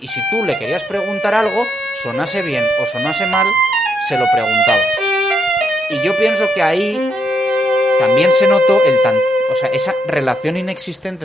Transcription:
0.09 0.47 G5 medium
0.51 0.57 F5 medium
0.64 0.91 D#5 soft
0.91 1.31 D5 soft
1.32 1.46 D#5 medium
1.45 2.13 C#5 medium
2.13 2.18 C5 medium
2.26 2.52 C#5 medium
2.53 2.92 D5 medium
2.93 3.06 D#5 medium
3.06 3.32 F5 medium
3.33 3.72 C6 medium
3.73 3.86 A#5 medium
3.86 4.13 G#5 medium
4.12 4.39 F#5 medium
4.41 4.69 F5 medium
4.69 4.99 D#5 medium
5.00 5.30 G4 medium
5.30 5.61 F5 medium
5.61 5.92 D#5 medium
5.92 6.94 D5 medium
6.93 7.14 C4 medium
7.14 8.46 G4 medium
7.14 10.63 C5 medium

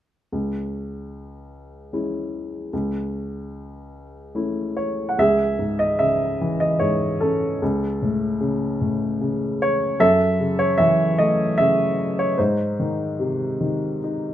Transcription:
0.32 2.68 C#2 soft
1.93 2.70 G#3 soft
1.93 2.70 C#4 soft
1.93 2.70 E4 soft
2.73 5.14 C#2 soft
4.35 5.15 A3 soft
4.35 5.15 C#4 soft
4.35 5.15 E4 soft
4.77 5.12 C#5 medium
5.09 5.17 F#5 soft
5.18 7.58 C#2 soft
5.18 6.37 G#4 medium
5.18 5.76 E5 medium
5.59 6.79 G#2 soft
5.79 6.00 D#5 medium
5.99 7.58 C#3 soft
5.99 6.62 E5 medium
6.41 7.58 E3 soft
6.60 6.81 D#5 medium
6.79 7.59 G#2 soft
6.79 7.22 C#5 medium
7.21 8.38 C#4 soft
7.21 8.37 A4 medium
7.62 9.96 C#2 medium
8.02 8.80 A2 soft
8.41 9.20 C#3 soft
8.81 9.96 A2 soft
9.21 9.97 C#3 soft
9.62 10.02 C#5 medium
10.00 12.35 F#2 medium
10.00 11.15 A4 medium
10.00 10.61 E5 medium
10.40 11.58 C#3 soft
10.59 10.79 C#5 medium
10.78 12.35 E3 medium
10.78 11.15 E5 medium
11.18 12.36 A3 soft
11.18 11.56 D#5 medium
11.58 12.37 C#3 soft
11.58 12.14 E5 medium
12.19 12.39 C#5 medium
12.38 14.33 G#2 medium
12.38 13.99 D#4 soft
12.38 13.98 C5 medium
12.80 13.59 D#3 soft
13.20 14.33 C3 soft
13.61 14.33 D#3 soft
14.04 14.33 D#4 soft

